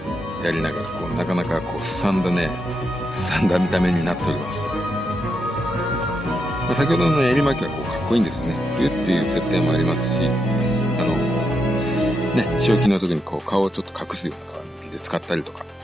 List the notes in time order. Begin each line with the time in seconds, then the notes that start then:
0.04 G#1 G#2 B3 B4 D#5 B5
0.21 D#4 C#6
0.39 G#1 G#2 D#4 B4
0.57 G#1 G#2 B3 D#5 D#6
0.74 G#1 G#2 G#4
0.91 G#1 G#2 D#4
1.08 A#1 A#2 A#3 A#4 C#5 A#5
1.26 C#4
1.43 A#1 A#2 C#4 A#4
1.60 A#1 A#2 A#3 C#5
1.78 A#1 A#2 F4
1.95 A#1 A#2 C#4 A#5
2.12 B1 B2 F#3 F#4 D#5 B5
2.29 B3 C#6
2.48 B1 B2 B3 F#4
2.65 B1 B2 F#3 B4 D#6
2.82 B1 B2 D#4
2.99 B1 B2 B3
3.16 F#1 F#2 F#3 G#4 F#5 A#5
3.34 G#3
3.51 F#1 F#2 G#3 F#4
3.68 F#1 F#2 F#3 G#4
3.85 F#1 F#2 C#4
4.02 F#1 F#2 G#3
4.19 G#1 G#2 D#3 B4 D#5 B5
4.37 G#3 C#6
4.53 G#1 G#2 G#3 B4
4.70 G#1 G#2 D#3 G#4 D#6
4.88 G#1 G#2 B3
5.05 G#1 G#2 G#3
5.22 A#1 A#2 F3 A#4 C#5 C#6
5.39 C#4 D#6
5.56 A#1 A#2 A#3 A#4
5.72 A#1 A#2 F3 C#5 F6
5.90 A#1 A#2 C#4
6.07 A#1 A#2 F3 A#3 A#5
6.24 B1 B2 D#3 F#4 D#5 B5
6.42 B3 C#6
6.59 B1 B2 F#3 D#5
6.77 B1 B2 D#3 B4 D#6
6.94 B1 B2 B3 D#4
7.12 B1 B2 F#3 B3
7.29 D#2 D#3 D#4 A#5
7.47 D#4 G5
7.65 D#2 G3 D#4 D#5
7.82 F#1 F#2 C#3 C#4 E4 C#5 A#5
8.00 F#1 F#2 F#3 B3 B4
8.17 F#1 F#2 E3 E4 C#5
8.35 B1 B2 D#3 B3 C#4 B4
8.53 F#3 F#4 B4 C#5 D#5
8.70 G#3 B4
8.89 B1 C#3 C#4 D#4 C#5 D#5
9.05 F#3 E4 F#4 B4 C#5 D#5 E5
9.24 C#5
9.40 B1 B2 D#3 F#3 C#4 D#4 D#5
9.56 D#4 F#4 B4 C#5 D#5
9.75 C#4
9.92 B1 D#3 F#3 C#4 C#5
10.09 F#3 B3 F#4 B4 C#5 D#5
10.27 C#5
10.43 B1 B2 E3 G#3 B3 G#4 B4 E5
10.60 G#4 B4 E5
10.80 A#4
10.95 B1 F#3 D#4 B4 D#5
11.12 G#3 E4 G#4 B4 E5
11.30 B4
11.45 B1 B2 E3 C#4 C#5
11.62 G#3 E4 G#4 B4 E5
11.80 F#3 D#4
11.96 B1 D#4 B4 D#5
12.13 G#3 E4 G#4 B4 E5
12.32 B4
12.47 B1 B2 E3 C#4 G#4 G#5
12.65 D#3 G#4 C#5 E5
12.83 E3